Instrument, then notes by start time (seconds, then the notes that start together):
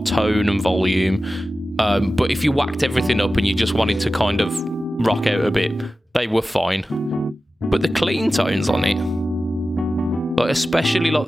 tine electric piano
Already playing: G2 A3 B3 D4 F4
0.10 E2 G3 B3 D4 E4
0.67 E2 G3 B3 D4 E4
1.89 E2 G3 B3 D4 E4
2.46 E4 A4
2.63 D4 G4
2.82 B3 E4
2.96 E2 F#3 B3 D4 F#4
3.04 G3
3.69 D4 G4
3.90 F#4 B4
4.25 D4 G4
4.39 E3 B3 C4 E4 G4
5.11 A2 B3 C#4 E4 G4
6.90 D3 A3 C4 E4 F#4
7.11 D3 A3 C4 E4 F#4
7.61 G2 A3 B3 D4 F#4
8.32 G2 A3 B3 D4 F#4
8.68 E2 G3 B3 D4 F#4
9.76 E2 G3 B3 D4 F#4
9.96 E2 G3 B3 D4 F#4
10.11 E3 B3 C4 E4 G4
10.82 A2 B3 C#4 E4 G4